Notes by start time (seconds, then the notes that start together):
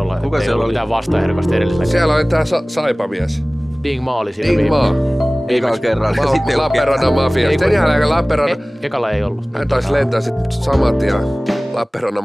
Already playing: C3 A3 E4 D5
0.00 A1
0.37 C5
1.07 F1 F3 D#4 G4 A4
1.14 A4
1.45 F3 D#4 G4 A#4
1.51 C5
1.72 F1
1.82 A#1 A#2 A#3
1.86 D4 C5
2.22 A#1
3.20 D2
4.41 G1 A#2 A3
4.46 D4 C5
4.78 C2 C3 A3
4.83 E4 D5
5.20 E5
5.93 A1
6.33 G5
6.70 E5
7.01 F1 F3 D#4
7.05 G4 A4 D#5
7.38 F3 D#4
7.42 G4 A4
7.64 F1
7.75 A#1 A#2 A3
7.79 D4 C5 D5
8.14 A#1
9.13 D2
9.25 A#2
9.62 A#1
10.00 A#2 G4 E5
10.25 A4 F5
10.37 A#1
10.61 C5 A5
10.71 C2 C3 A3 E4, kick, closed hi-hat
10.77 D5
11.09 closed hi-hat, shaker
11.13 C5
11.46 D5, snare, closed hi-hat